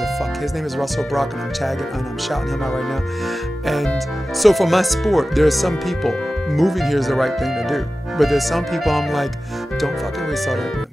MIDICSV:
0, 0, Header, 1, 5, 480
1, 0, Start_track
1, 0, Tempo, 421644
1, 1015, Time_signature, 7, 3, 24, 8
1, 6291, Tempo, 416667
1, 12414, End_track
2, 0, Start_track
2, 0, Title_t, "Clarinet"
2, 0, Program_c, 0, 71
2, 0, Note_on_c, 0, 77, 117
2, 794, Note_off_c, 0, 77, 0
2, 997, Note_on_c, 0, 74, 90
2, 1260, Note_on_c, 0, 70, 69
2, 1277, Note_off_c, 0, 74, 0
2, 1514, Note_on_c, 0, 72, 83
2, 1531, Note_off_c, 0, 70, 0
2, 1709, Note_on_c, 0, 74, 97
2, 1726, Note_off_c, 0, 72, 0
2, 1973, Note_off_c, 0, 74, 0
2, 2002, Note_on_c, 0, 70, 79
2, 2234, Note_on_c, 0, 67, 94
2, 2251, Note_off_c, 0, 70, 0
2, 2478, Note_on_c, 0, 69, 81
2, 2495, Note_off_c, 0, 67, 0
2, 2537, Note_on_c, 0, 67, 63
2, 2554, Note_off_c, 0, 69, 0
2, 2586, Note_on_c, 0, 69, 83
2, 2603, Note_off_c, 0, 67, 0
2, 2690, Note_on_c, 0, 70, 96
2, 2707, Note_off_c, 0, 69, 0
2, 2934, Note_off_c, 0, 70, 0
2, 2941, Note_on_c, 0, 69, 85
2, 3389, Note_on_c, 0, 70, 116
2, 3406, Note_off_c, 0, 69, 0
2, 4141, Note_off_c, 0, 70, 0
2, 4370, Note_on_c, 0, 76, 106
2, 4602, Note_off_c, 0, 76, 0
2, 4615, Note_on_c, 0, 72, 75
2, 4830, Note_off_c, 0, 72, 0
2, 4876, Note_on_c, 0, 74, 88
2, 5075, Note_off_c, 0, 74, 0
2, 5095, Note_on_c, 0, 76, 110
2, 5326, Note_off_c, 0, 76, 0
2, 5342, Note_on_c, 0, 72, 107
2, 5553, Note_off_c, 0, 72, 0
2, 5580, Note_on_c, 0, 69, 101
2, 5811, Note_off_c, 0, 69, 0
2, 5836, Note_on_c, 0, 70, 74
2, 5884, Note_on_c, 0, 69, 73
2, 5901, Note_off_c, 0, 70, 0
2, 5936, Note_on_c, 0, 70, 90
2, 5953, Note_off_c, 0, 69, 0
2, 6033, Note_on_c, 0, 72, 97
2, 6050, Note_off_c, 0, 70, 0
2, 6308, Note_on_c, 0, 70, 83
2, 6325, Note_off_c, 0, 72, 0
2, 6756, Note_on_c, 0, 72, 109
2, 6773, Note_off_c, 0, 70, 0
2, 7505, Note_off_c, 0, 72, 0
2, 7759, Note_on_c, 0, 77, 108
2, 7865, Note_off_c, 0, 77, 0
2, 8020, Note_on_c, 0, 74, 88
2, 8247, Note_on_c, 0, 76, 107
2, 8264, Note_off_c, 0, 74, 0
2, 8470, Note_on_c, 0, 77, 124
2, 8487, Note_off_c, 0, 76, 0
2, 8721, Note_on_c, 0, 74, 97
2, 8738, Note_off_c, 0, 77, 0
2, 8941, Note_off_c, 0, 74, 0
2, 9407, Note_on_c, 0, 77, 115
2, 9642, Note_off_c, 0, 77, 0
2, 9650, Note_on_c, 0, 74, 91
2, 9846, Note_off_c, 0, 74, 0
2, 9853, Note_on_c, 0, 76, 82
2, 10062, Note_off_c, 0, 76, 0
2, 10069, Note_on_c, 0, 77, 115
2, 10368, Note_on_c, 0, 74, 98
2, 10385, Note_off_c, 0, 77, 0
2, 10604, Note_off_c, 0, 74, 0
2, 11106, Note_on_c, 0, 72, 95
2, 11360, Note_on_c, 0, 70, 87
2, 11377, Note_off_c, 0, 72, 0
2, 11571, Note_off_c, 0, 70, 0
2, 11578, Note_on_c, 0, 72, 97
2, 11813, Note_on_c, 0, 74, 118
2, 11830, Note_off_c, 0, 72, 0
2, 12069, Note_on_c, 0, 70, 105
2, 12087, Note_off_c, 0, 74, 0
2, 12302, Note_on_c, 0, 69, 98
2, 12319, Note_off_c, 0, 70, 0
2, 12414, Note_off_c, 0, 69, 0
2, 12414, End_track
3, 0, Start_track
3, 0, Title_t, "Clarinet"
3, 0, Program_c, 1, 71
3, 0, Note_on_c, 1, 72, 92
3, 795, Note_off_c, 1, 72, 0
3, 1026, Note_on_c, 1, 70, 88
3, 1248, Note_on_c, 1, 67, 73
3, 1265, Note_off_c, 1, 70, 0
3, 1504, Note_on_c, 1, 69, 74
3, 1521, Note_off_c, 1, 67, 0
3, 1714, Note_on_c, 1, 70, 83
3, 1731, Note_off_c, 1, 69, 0
3, 1960, Note_off_c, 1, 70, 0
3, 1967, Note_on_c, 1, 67, 67
3, 2192, Note_on_c, 1, 62, 62
3, 2209, Note_off_c, 1, 67, 0
3, 2457, Note_on_c, 1, 65, 66
3, 2474, Note_off_c, 1, 62, 0
3, 2509, Note_on_c, 1, 64, 59
3, 2526, Note_off_c, 1, 65, 0
3, 2574, Note_on_c, 1, 65, 63
3, 2591, Note_off_c, 1, 64, 0
3, 2674, Note_off_c, 1, 65, 0
3, 2674, Note_on_c, 1, 65, 79
3, 2933, Note_off_c, 1, 65, 0
3, 2963, Note_on_c, 1, 65, 83
3, 3406, Note_off_c, 1, 65, 0
3, 3406, Note_on_c, 1, 65, 82
3, 4150, Note_off_c, 1, 65, 0
3, 4381, Note_on_c, 1, 72, 111
3, 4608, Note_off_c, 1, 72, 0
3, 4619, Note_on_c, 1, 69, 82
3, 4832, Note_off_c, 1, 69, 0
3, 4855, Note_on_c, 1, 70, 88
3, 5064, Note_off_c, 1, 70, 0
3, 5093, Note_on_c, 1, 72, 90
3, 5325, Note_off_c, 1, 72, 0
3, 5339, Note_on_c, 1, 69, 70
3, 5551, Note_off_c, 1, 69, 0
3, 5577, Note_on_c, 1, 64, 92
3, 5810, Note_off_c, 1, 64, 0
3, 5832, Note_on_c, 1, 67, 69
3, 5876, Note_on_c, 1, 65, 59
3, 5893, Note_off_c, 1, 67, 0
3, 5948, Note_on_c, 1, 67, 73
3, 5966, Note_off_c, 1, 65, 0
3, 6083, Note_off_c, 1, 67, 0
3, 6083, Note_on_c, 1, 67, 103
3, 6335, Note_off_c, 1, 67, 0
3, 6335, Note_on_c, 1, 67, 89
3, 6799, Note_off_c, 1, 67, 0
3, 6799, Note_on_c, 1, 67, 89
3, 7527, Note_off_c, 1, 67, 0
3, 7756, Note_on_c, 1, 74, 94
3, 7863, Note_off_c, 1, 74, 0
3, 8002, Note_on_c, 1, 70, 85
3, 8248, Note_on_c, 1, 72, 81
3, 8265, Note_off_c, 1, 70, 0
3, 8478, Note_on_c, 1, 74, 92
3, 8495, Note_off_c, 1, 72, 0
3, 8722, Note_on_c, 1, 70, 69
3, 8740, Note_off_c, 1, 74, 0
3, 8942, Note_off_c, 1, 70, 0
3, 9403, Note_on_c, 1, 74, 97
3, 9633, Note_off_c, 1, 74, 0
3, 9640, Note_on_c, 1, 70, 85
3, 9858, Note_off_c, 1, 70, 0
3, 9865, Note_on_c, 1, 72, 84
3, 10066, Note_off_c, 1, 72, 0
3, 10073, Note_on_c, 1, 74, 91
3, 10359, Note_on_c, 1, 70, 74
3, 10377, Note_off_c, 1, 74, 0
3, 10600, Note_off_c, 1, 70, 0
3, 11099, Note_on_c, 1, 67, 92
3, 11361, Note_off_c, 1, 67, 0
3, 11361, Note_on_c, 1, 67, 84
3, 11574, Note_off_c, 1, 67, 0
3, 11581, Note_on_c, 1, 69, 83
3, 11820, Note_on_c, 1, 67, 84
3, 11837, Note_off_c, 1, 69, 0
3, 12077, Note_off_c, 1, 67, 0
3, 12077, Note_on_c, 1, 67, 82
3, 12318, Note_on_c, 1, 64, 80
3, 12335, Note_off_c, 1, 67, 0
3, 12414, Note_off_c, 1, 64, 0
3, 12414, End_track
4, 0, Start_track
4, 0, Title_t, "Accordion"
4, 0, Program_c, 2, 21
4, 273, Note_on_c, 2, 53, 63
4, 280, Note_on_c, 2, 57, 64
4, 280, Note_on_c, 2, 60, 79
4, 293, Note_on_c, 2, 65, 78
4, 451, Note_off_c, 2, 53, 0
4, 454, Note_off_c, 2, 57, 0
4, 454, Note_off_c, 2, 60, 0
4, 461, Note_off_c, 2, 65, 0
4, 767, Note_on_c, 2, 53, 73
4, 782, Note_on_c, 2, 57, 63
4, 783, Note_on_c, 2, 60, 63
4, 787, Note_on_c, 2, 65, 73
4, 944, Note_off_c, 2, 53, 0
4, 951, Note_off_c, 2, 57, 0
4, 952, Note_off_c, 2, 60, 0
4, 954, Note_off_c, 2, 65, 0
4, 1243, Note_on_c, 2, 53, 55
4, 1255, Note_on_c, 2, 58, 54
4, 1261, Note_on_c, 2, 62, 51
4, 1274, Note_on_c, 2, 65, 72
4, 1418, Note_off_c, 2, 53, 0
4, 1424, Note_off_c, 2, 58, 0
4, 1427, Note_off_c, 2, 62, 0
4, 1434, Note_off_c, 2, 65, 0
4, 1476, Note_on_c, 2, 53, 62
4, 1483, Note_on_c, 2, 58, 56
4, 1491, Note_on_c, 2, 62, 53
4, 1497, Note_on_c, 2, 65, 70
4, 1649, Note_off_c, 2, 53, 0
4, 1652, Note_off_c, 2, 58, 0
4, 1656, Note_off_c, 2, 62, 0
4, 1659, Note_off_c, 2, 65, 0
4, 1967, Note_on_c, 2, 53, 71
4, 1969, Note_on_c, 2, 58, 58
4, 1971, Note_on_c, 2, 62, 60
4, 1981, Note_on_c, 2, 65, 67
4, 2141, Note_off_c, 2, 53, 0
4, 2141, Note_off_c, 2, 58, 0
4, 2143, Note_off_c, 2, 62, 0
4, 2148, Note_off_c, 2, 65, 0
4, 2433, Note_on_c, 2, 53, 65
4, 2449, Note_on_c, 2, 58, 58
4, 2454, Note_on_c, 2, 62, 60
4, 2458, Note_on_c, 2, 65, 67
4, 2619, Note_off_c, 2, 53, 0
4, 2626, Note_off_c, 2, 58, 0
4, 2629, Note_off_c, 2, 62, 0
4, 2631, Note_off_c, 2, 65, 0
4, 2920, Note_on_c, 2, 53, 67
4, 2924, Note_on_c, 2, 58, 52
4, 2933, Note_on_c, 2, 62, 55
4, 2934, Note_on_c, 2, 65, 69
4, 3098, Note_off_c, 2, 53, 0
4, 3100, Note_off_c, 2, 58, 0
4, 3104, Note_off_c, 2, 62, 0
4, 3105, Note_off_c, 2, 65, 0
4, 3145, Note_on_c, 2, 58, 62
4, 3146, Note_on_c, 2, 53, 71
4, 3162, Note_on_c, 2, 62, 59
4, 3169, Note_on_c, 2, 65, 75
4, 3324, Note_off_c, 2, 53, 0
4, 3324, Note_off_c, 2, 58, 0
4, 3332, Note_off_c, 2, 62, 0
4, 3336, Note_off_c, 2, 65, 0
4, 3620, Note_on_c, 2, 53, 69
4, 3632, Note_on_c, 2, 58, 64
4, 3632, Note_on_c, 2, 62, 58
4, 3643, Note_on_c, 2, 65, 80
4, 3807, Note_off_c, 2, 53, 0
4, 3813, Note_off_c, 2, 58, 0
4, 3813, Note_off_c, 2, 62, 0
4, 3818, Note_off_c, 2, 65, 0
4, 4122, Note_on_c, 2, 53, 79
4, 4136, Note_on_c, 2, 58, 65
4, 4141, Note_on_c, 2, 62, 75
4, 4147, Note_on_c, 2, 65, 89
4, 4302, Note_off_c, 2, 53, 0
4, 4309, Note_off_c, 2, 58, 0
4, 4312, Note_off_c, 2, 62, 0
4, 4315, Note_off_c, 2, 65, 0
4, 4624, Note_on_c, 2, 52, 73
4, 4625, Note_on_c, 2, 55, 55
4, 4635, Note_on_c, 2, 60, 58
4, 4636, Note_on_c, 2, 64, 82
4, 4788, Note_off_c, 2, 52, 0
4, 4788, Note_off_c, 2, 55, 0
4, 4794, Note_off_c, 2, 60, 0
4, 4794, Note_off_c, 2, 64, 0
4, 4844, Note_on_c, 2, 52, 55
4, 4854, Note_on_c, 2, 55, 59
4, 4864, Note_on_c, 2, 60, 61
4, 4864, Note_on_c, 2, 64, 83
4, 5011, Note_off_c, 2, 52, 0
4, 5016, Note_off_c, 2, 55, 0
4, 5021, Note_off_c, 2, 60, 0
4, 5021, Note_off_c, 2, 64, 0
4, 5326, Note_on_c, 2, 52, 64
4, 5332, Note_on_c, 2, 60, 62
4, 5333, Note_on_c, 2, 55, 62
4, 5344, Note_on_c, 2, 64, 74
4, 5497, Note_off_c, 2, 52, 0
4, 5500, Note_off_c, 2, 60, 0
4, 5501, Note_off_c, 2, 55, 0
4, 5506, Note_off_c, 2, 64, 0
4, 5838, Note_on_c, 2, 52, 58
4, 5841, Note_on_c, 2, 55, 55
4, 5847, Note_on_c, 2, 60, 59
4, 5853, Note_on_c, 2, 64, 68
4, 5997, Note_off_c, 2, 52, 0
4, 5998, Note_off_c, 2, 55, 0
4, 6001, Note_off_c, 2, 60, 0
4, 6004, Note_off_c, 2, 64, 0
4, 6296, Note_on_c, 2, 52, 62
4, 6309, Note_on_c, 2, 55, 61
4, 6310, Note_on_c, 2, 64, 73
4, 6315, Note_on_c, 2, 60, 66
4, 6462, Note_off_c, 2, 52, 0
4, 6468, Note_off_c, 2, 55, 0
4, 6469, Note_off_c, 2, 64, 0
4, 6472, Note_off_c, 2, 60, 0
4, 6519, Note_on_c, 2, 52, 65
4, 6531, Note_on_c, 2, 55, 51
4, 6534, Note_on_c, 2, 60, 61
4, 6543, Note_on_c, 2, 64, 68
4, 6688, Note_off_c, 2, 52, 0
4, 6694, Note_off_c, 2, 55, 0
4, 6695, Note_off_c, 2, 60, 0
4, 6700, Note_off_c, 2, 64, 0
4, 7021, Note_on_c, 2, 52, 68
4, 7031, Note_on_c, 2, 55, 56
4, 7033, Note_on_c, 2, 60, 63
4, 7050, Note_on_c, 2, 64, 64
4, 7185, Note_off_c, 2, 52, 0
4, 7190, Note_off_c, 2, 55, 0
4, 7192, Note_off_c, 2, 60, 0
4, 7200, Note_off_c, 2, 64, 0
4, 7490, Note_on_c, 2, 52, 65
4, 7498, Note_on_c, 2, 55, 70
4, 7500, Note_on_c, 2, 60, 59
4, 7518, Note_on_c, 2, 64, 78
4, 7666, Note_off_c, 2, 52, 0
4, 7669, Note_off_c, 2, 55, 0
4, 7670, Note_off_c, 2, 60, 0
4, 7679, Note_off_c, 2, 64, 0
4, 7967, Note_on_c, 2, 53, 65
4, 7979, Note_on_c, 2, 58, 50
4, 7980, Note_on_c, 2, 62, 66
4, 7992, Note_on_c, 2, 65, 80
4, 8141, Note_off_c, 2, 53, 0
4, 8147, Note_off_c, 2, 58, 0
4, 8147, Note_off_c, 2, 62, 0
4, 8153, Note_off_c, 2, 65, 0
4, 8200, Note_on_c, 2, 53, 65
4, 8202, Note_on_c, 2, 58, 56
4, 8215, Note_on_c, 2, 62, 60
4, 8219, Note_on_c, 2, 65, 68
4, 8371, Note_off_c, 2, 53, 0
4, 8372, Note_off_c, 2, 58, 0
4, 8379, Note_off_c, 2, 62, 0
4, 8381, Note_off_c, 2, 65, 0
4, 8694, Note_on_c, 2, 58, 52
4, 8700, Note_on_c, 2, 62, 64
4, 8701, Note_on_c, 2, 53, 71
4, 8712, Note_on_c, 2, 65, 69
4, 8864, Note_off_c, 2, 58, 0
4, 8867, Note_off_c, 2, 53, 0
4, 8867, Note_off_c, 2, 62, 0
4, 8873, Note_off_c, 2, 65, 0
4, 9179, Note_on_c, 2, 53, 72
4, 9192, Note_on_c, 2, 58, 68
4, 9195, Note_on_c, 2, 62, 70
4, 9200, Note_on_c, 2, 65, 81
4, 9351, Note_off_c, 2, 53, 0
4, 9358, Note_off_c, 2, 58, 0
4, 9359, Note_off_c, 2, 62, 0
4, 9362, Note_off_c, 2, 65, 0
4, 9652, Note_on_c, 2, 53, 70
4, 9664, Note_on_c, 2, 58, 63
4, 9667, Note_on_c, 2, 62, 58
4, 9675, Note_on_c, 2, 65, 65
4, 9824, Note_off_c, 2, 53, 0
4, 9830, Note_off_c, 2, 58, 0
4, 9831, Note_off_c, 2, 62, 0
4, 9835, Note_off_c, 2, 65, 0
4, 9883, Note_on_c, 2, 53, 54
4, 9889, Note_on_c, 2, 58, 59
4, 9891, Note_on_c, 2, 62, 61
4, 9894, Note_on_c, 2, 65, 73
4, 10053, Note_off_c, 2, 53, 0
4, 10056, Note_off_c, 2, 58, 0
4, 10057, Note_off_c, 2, 62, 0
4, 10058, Note_off_c, 2, 65, 0
4, 10356, Note_on_c, 2, 53, 59
4, 10360, Note_on_c, 2, 58, 58
4, 10370, Note_on_c, 2, 62, 66
4, 10377, Note_on_c, 2, 65, 70
4, 10534, Note_off_c, 2, 53, 0
4, 10536, Note_off_c, 2, 58, 0
4, 10541, Note_off_c, 2, 62, 0
4, 10545, Note_off_c, 2, 65, 0
4, 10845, Note_on_c, 2, 53, 84
4, 10856, Note_on_c, 2, 58, 67
4, 10856, Note_on_c, 2, 62, 66
4, 10869, Note_on_c, 2, 65, 79
4, 11023, Note_off_c, 2, 53, 0
4, 11028, Note_off_c, 2, 58, 0
4, 11028, Note_off_c, 2, 62, 0
4, 11035, Note_off_c, 2, 65, 0
4, 11325, Note_on_c, 2, 52, 74
4, 11325, Note_on_c, 2, 55, 60
4, 11337, Note_on_c, 2, 60, 57
4, 11342, Note_on_c, 2, 64, 64
4, 11498, Note_off_c, 2, 52, 0
4, 11498, Note_off_c, 2, 55, 0
4, 11504, Note_off_c, 2, 60, 0
4, 11506, Note_off_c, 2, 64, 0
4, 11569, Note_on_c, 2, 52, 59
4, 11576, Note_on_c, 2, 60, 60
4, 11577, Note_on_c, 2, 55, 50
4, 11582, Note_on_c, 2, 64, 73
4, 11733, Note_off_c, 2, 52, 0
4, 11736, Note_off_c, 2, 60, 0
4, 11737, Note_off_c, 2, 55, 0
4, 11740, Note_off_c, 2, 64, 0
4, 12046, Note_on_c, 2, 52, 65
4, 12055, Note_on_c, 2, 55, 70
4, 12055, Note_on_c, 2, 60, 66
4, 12076, Note_on_c, 2, 64, 78
4, 12216, Note_off_c, 2, 52, 0
4, 12220, Note_off_c, 2, 55, 0
4, 12220, Note_off_c, 2, 60, 0
4, 12231, Note_off_c, 2, 64, 0
4, 12414, End_track
5, 0, Start_track
5, 0, Title_t, "Upright bass"
5, 0, Program_c, 3, 32
5, 36, Note_on_c, 3, 36, 80
5, 330, Note_off_c, 3, 36, 0
5, 541, Note_on_c, 3, 41, 75
5, 831, Note_off_c, 3, 41, 0
5, 1028, Note_on_c, 3, 34, 95
5, 1446, Note_off_c, 3, 34, 0
5, 1708, Note_on_c, 3, 41, 83
5, 2006, Note_off_c, 3, 41, 0
5, 2206, Note_on_c, 3, 34, 86
5, 2501, Note_off_c, 3, 34, 0
5, 2676, Note_on_c, 3, 34, 88
5, 3104, Note_off_c, 3, 34, 0
5, 3388, Note_on_c, 3, 41, 88
5, 3685, Note_off_c, 3, 41, 0
5, 3896, Note_on_c, 3, 34, 74
5, 4187, Note_off_c, 3, 34, 0
5, 4376, Note_on_c, 3, 36, 91
5, 4796, Note_off_c, 3, 36, 0
5, 5086, Note_on_c, 3, 43, 72
5, 5376, Note_off_c, 3, 43, 0
5, 5579, Note_on_c, 3, 36, 84
5, 5867, Note_off_c, 3, 36, 0
5, 6056, Note_on_c, 3, 36, 100
5, 6475, Note_off_c, 3, 36, 0
5, 6765, Note_on_c, 3, 43, 87
5, 7057, Note_off_c, 3, 43, 0
5, 7254, Note_on_c, 3, 41, 75
5, 7546, Note_off_c, 3, 41, 0
5, 7731, Note_on_c, 3, 34, 92
5, 8154, Note_off_c, 3, 34, 0
5, 8423, Note_on_c, 3, 41, 91
5, 8722, Note_off_c, 3, 41, 0
5, 8905, Note_on_c, 3, 34, 81
5, 9206, Note_off_c, 3, 34, 0
5, 9397, Note_on_c, 3, 34, 99
5, 9824, Note_off_c, 3, 34, 0
5, 10124, Note_on_c, 3, 41, 97
5, 10416, Note_off_c, 3, 41, 0
5, 10607, Note_on_c, 3, 34, 76
5, 10900, Note_off_c, 3, 34, 0
5, 11108, Note_on_c, 3, 36, 80
5, 11524, Note_off_c, 3, 36, 0
5, 11803, Note_on_c, 3, 43, 80
5, 12093, Note_off_c, 3, 43, 0
5, 12293, Note_on_c, 3, 36, 90
5, 12414, Note_off_c, 3, 36, 0
5, 12414, End_track
0, 0, End_of_file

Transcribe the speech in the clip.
a fuck. His name is Russell Brock, and I'm tagging and I'm shouting him out right now. And so for my sport, there are some people moving here is the right thing to do. But there's some people I'm like, don't fucking waste all that rent